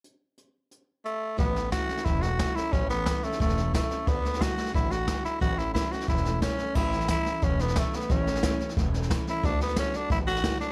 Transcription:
<<
  \new Staff \with { instrumentName = "Tenor saxophone" } { \time 4/4 \key a \major \tempo 4 = 179 r2. a4 | b4 fis'4 e'8 fis'4 e'8 | cis'8 b4 a8 a4 a4 | b4 fis'4 e'8 fis'4 e'8 |
fis'8 e'8 e'8 fis'8 e'4 cis'4 | e'4 e'4 cis'8 b8 a8 b8 | cis'2 r4. e'8 | d'8 b8 cis'8 d'8 e'8 fis'4 d'8 | }
  \new Staff \with { instrumentName = "Steel-string acoustic guitar" } { \time 4/4 \key a \major r1 | <a, e a cis' e'>8 <a cis' e'>8 <e a cis' e'>8 <a cis' e'>8 <a, e a cis' e'>8 <a cis' e'>8 <e a cis' e'>8 <a cis' e'>8 | <a, e a cis' e'>8 <a cis' e'>8 <e a cis' e'>8 <a cis' e'>8 <a, e a cis' e'>8 <a cis' e'>8 <e a cis' e'>8 <a cis' e'>8 | <d a d' fis'>8 <a d' fis'>8 <d a d' fis'>8 <a d' fis'>8 <d a d' fis'>8 <a d' fis'>8 <d a d' fis'>8 <a d' fis'>8 |
<a, e a cis' e'>8 <a cis' e'>8 <e a cis' e'>8 <a cis' e'>8 <a, e a cis' e'>8 <a cis' e'>8 <e a e'>8 <a cis' e'>8 | <a, e a cis' e'>8 <a cis' e'>8 <a, e a cis' e'>8 <a cis' e'>8 <e a cis' e'>8 <a cis' e'>8 <a, e a cis' e'>8 <a cis' e'>8 | <a, e a cis' e'>8 <a cis' e'>8 <a, e a cis' e'>8 <a cis' e'>8 <e a cis' e'>8 <a cis' e'>8 <a, e a cis' e'>8 <a cis' e'>8 | <d a d' fis'>8 <a d' fis'>8 <d a d' fis'>8 <a d' fis'>8 <d a d' fis'>8 <a d' fis'>8 <d a d' fis'>8 <a d' fis'>8 | }
  \new Staff \with { instrumentName = "Upright bass" } { \clef bass \time 4/4 \key a \major r1 | a,,4. r8 e,,4. r8 | a,,4. r8 e,,4. r8 | d,4. r8 a,,4. r8 |
a,,4. r8 e,,4. r8 | a,,4. r8 e,,4. r8 | a,,4. r8 e,,4. r8 | d,4. r8 a,,4. r8 | }
  \new DrumStaff \with { instrumentName = "Drums" } \drummode { \time 4/4 hh4 hh4 hh4 hh4 | <bd sn>8 sn8 <hhp bd sn>8 sn16 sn16 <bd sn>8 sn8 <hhp bd sn>8 sn8 | <bd sn>8 sn8 <hhp bd sn>8 sn16 sn16 <bd sn>16 sn16 sn8 <hhp bd sn>8 sn8 | <bd sn>8 sn16 sn16 <hhp bd sn>8 sn16 sn16 <bd sn>8 sn8 <hhp bd sn>8 sn8 |
<bd sn>8 sn8 <hhp bd sn>8 sn16 sn16 <bd sn>16 sn16 sn8 <hhp bd sn>8 sn8 | <cymc bd sn>8 sn16 sn16 <hhp bd sn>8 sn8 <bd sn>8 sn16 sn16 <hhp bd sn>8 sn16 sn16 | <bd sn>8 sn16 sn16 <hhp bd sn>8 sn16 sn16 <bd sn>8 sn16 sn16 <hhp bd sn>8 sn8 | <bd sn>8 sn16 sn16 <hhp bd sn>8 sn8 <bd sn>8 sn16 sn16 <hhp bd sn>8 sn8 | }
>>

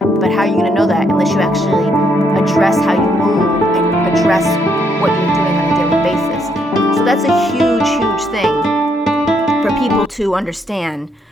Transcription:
<<
  \new Staff \with { instrumentName = "Nylon-string guitar" } { \time 4/4 \key a \phrygian \tempo 4 = 143 g'8 a'8. f'8 e'16 e'8 d'8 g'4 | a'8 d'4 d'8 e'8 d'8 cis'8 d'8 | g'8 a'8. f'8 e'16 e'8 d'8 g'4 | a'8 d'4 d'8 e'8 d'8 cis'8 d'8 |
g'8 a'8. f'8 e'16 e'8 d'8 g'4 | a'8 d'4 d'8 e'8 d'8 cis'8 d'8 | }
  \new Staff \with { instrumentName = "Grand piano" } { \time 4/4 \key a \phrygian <g a d' e'>1~ | <g a d' e'>2. <g a d' g'>4 | <f a d' e'>1~ | <f a d' e'>1 |
<g a d' e'>1~ | <g a d' e'>2.~ <g a d' e'>8 <g a d' g'>8 | }
  \new Staff \with { instrumentName = "String section" } { \clef bass \time 4/4 \key a \phrygian << { <d g e'>1~ | <d g e'>1 | <d f e'>1~ | <d f e'>1 |
r1 | r1 | } \\ { a1~ | a1~ | a1~ | a1 |
r1 | r1 | } >> }
>>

